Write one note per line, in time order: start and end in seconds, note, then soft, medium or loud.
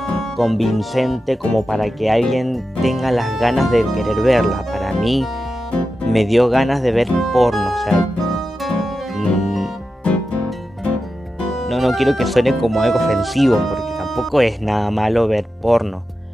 0.00 0.34 C#4 medium
0.00 0.34 C#5 medium
0.07 0.17 A#2 medium
0.07 0.17 F3 medium
0.07 0.17 G#3 medium
0.07 0.17 C#4 medium
0.07 0.17 F4 medium
0.38 0.49 C4 medium
0.38 0.50 C5 medium
0.62 0.71 D#3 medium
0.62 0.71 G3 medium
0.62 0.70 A#3 soft
0.62 0.71 C#4 medium
0.62 0.71 G4 medium
0.62 0.70 A#4 medium
0.71 0.77 G#4 soft
0.79 1.14 A#3 medium
0.79 1.15 A#4 medium
1.43 1.51 D#3 medium
1.43 1.51 G3 medium
1.43 1.52 C#4 medium
1.43 1.52 G4 medium
1.68 1.85 D#3 medium
1.68 1.86 A#3 medium
1.68 1.86 C4 medium
1.68 1.86 G#4 medium
2.22 2.31 D#3 medium
2.22 2.31 A#3 medium
2.22 2.31 C4 medium
2.22 2.31 G#4 medium
2.75 2.84 F2 medium
2.75 2.85 C3 medium
2.75 2.85 D#3 medium
2.75 2.85 A3 medium
2.75 2.85 C4 medium
2.75 3.15 C4 medium
2.75 2.85 F4 medium
2.75 3.17 C5 medium
3.19 3.55 A4 medium
3.19 3.55 A5 medium
3.55 3.64 F2 medium
3.55 3.65 C3 medium
3.55 3.65 D#3 medium
3.55 3.65 A3 medium
3.55 3.65 C4 medium
3.55 3.65 F4 medium
3.55 3.82 F5 medium
3.60 3.83 F4 medium
3.82 4.00 A#2 medium
3.82 4.00 F3 medium
3.82 4.00 G#3 medium
3.82 4.00 C#4 medium
3.82 4.62 D#4 medium
3.82 4.00 F4 medium
3.82 4.68 D#5 medium
4.37 4.46 A#2 medium
4.37 4.46 F3 medium
4.37 4.46 G#3 medium
4.37 4.47 C#4 medium
4.37 4.47 F4 medium
4.66 4.91 C#4 soft
4.66 4.91 C#5 medium
4.91 5.00 C3 medium
4.91 5.00 F3 medium
4.91 5.00 A#3 medium
4.91 5.01 C4 medium
4.91 5.01 F4 medium
4.91 5.05 C5 medium
4.95 5.06 C4 medium
5.20 5.70 A#3 medium
5.20 5.70 A#4 medium
5.72 5.81 C3 medium
5.72 5.81 F3 medium
5.72 5.81 A#3 medium
5.72 5.82 C4 medium
5.72 5.82 F4 medium
6.00 6.17 C3 soft
6.00 6.17 E3 soft
6.00 6.17 A#3 medium
6.00 6.17 C4 medium
6.00 6.18 E4 medium
6.53 6.63 C3 medium
6.53 6.63 E3 medium
6.53 6.63 A#3 medium
6.53 6.63 C4 medium
6.53 6.64 E4 medium
7.08 7.17 F2 medium
7.08 7.18 C3 medium
7.08 7.18 F3 medium
7.08 7.18 G#3 medium
7.08 7.18 C4 medium
7.08 7.47 C4 medium
7.08 7.18 F4 medium
7.13 7.49 C5 medium
7.51 7.88 G#4 medium
7.51 7.93 G#5 medium
7.89 7.99 F2 medium
7.89 7.99 C3 medium
7.89 7.99 F3 medium
7.89 7.99 G#3 medium
7.89 7.99 C4 medium
7.89 8.00 F4 medium
7.89 8.04 F4 medium
7.89 8.03 F5 medium
8.16 8.34 A#2 medium
8.16 8.34 F3 medium
8.16 8.34 G#3 medium
8.16 8.34 C#4 medium
8.16 8.56 D#4 medium
8.16 8.34 F4 medium
8.16 8.56 D#5 medium
8.59 8.96 C#4 medium
8.59 9.00 C#5 medium
8.69 8.79 A#2 medium
8.69 8.79 F3 medium
8.69 8.79 G#3 medium
8.69 8.80 C#4 medium
8.69 8.80 F4 medium
8.99 9.25 C4 soft
8.99 9.24 C5 medium
9.24 9.34 G#2 medium
9.24 9.34 D#3 medium
9.24 9.34 F#3 medium
9.24 9.76 A#3 soft
9.24 9.34 C4 medium
9.24 9.34 D#4 medium
9.24 9.34 G#4 medium
9.24 9.75 A#4 medium
10.04 10.14 G#2 medium
10.04 10.14 D#3 medium
10.04 10.14 F#3 medium
10.04 10.15 C4 medium
10.04 10.15 D#4 medium
10.04 10.15 G#4 medium
10.31 10.48 A2 medium
10.31 10.49 D#3 medium
10.31 10.49 A3 medium
10.31 10.49 C4 medium
10.31 10.49 F4 medium
10.84 10.94 A2 medium
10.84 10.94 D#3 medium
10.84 10.94 A3 medium
10.84 10.95 C4 medium
10.84 10.95 F4 medium
11.39 11.48 G3 medium
11.39 11.48 B3 medium
11.39 11.77 B3 medium
11.39 11.49 F4 medium
11.39 11.77 B4 medium
11.78 11.86 G4 medium
11.78 11.86 G5 medium
11.87 11.94 F5 medium
11.93 12.18 G4 medium
11.93 12.20 G5 medium
12.18 12.29 G3 medium
12.18 12.29 B3 medium
12.18 12.27 E4 medium
12.18 12.29 F4 medium
12.18 12.25 E5 medium
12.33 12.41 D4 soft
12.33 12.39 D5 medium
12.46 12.63 C3 medium
12.46 12.64 E3 medium
12.46 12.63 A#3 medium
12.46 12.64 C4 medium
12.46 12.60 C4 medium
12.46 12.64 E4 medium
12.46 12.59 C5 medium
12.72 13.24 E4 medium
12.72 13.22 E5 medium
12.99 13.08 C3 medium
12.99 13.08 E3 medium
12.99 13.09 A#3 medium
12.99 13.09 C4 medium
12.99 13.09 E4 medium
13.24 13.31 G4 medium
13.24 13.29 G5 medium
13.37 13.53 F5 medium
13.37 13.40 G5 medium
13.43 13.54 F4 medium
13.51 13.62 F2 medium
13.51 13.62 C3 medium
13.51 13.62 D#3 medium
13.51 13.63 G#3 medium
13.51 13.62 C4 medium
13.51 14.29 D#4 medium
13.51 13.63 F4 medium
13.51 14.29 D#5 medium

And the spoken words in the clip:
convincente como para que alguien tenga las ganas de querer verla. Para mí me dio ganas de ver porno, o sea, mm, no, no quiero que suene como algo ofensivo, porque tampoco es nada malo ver porno.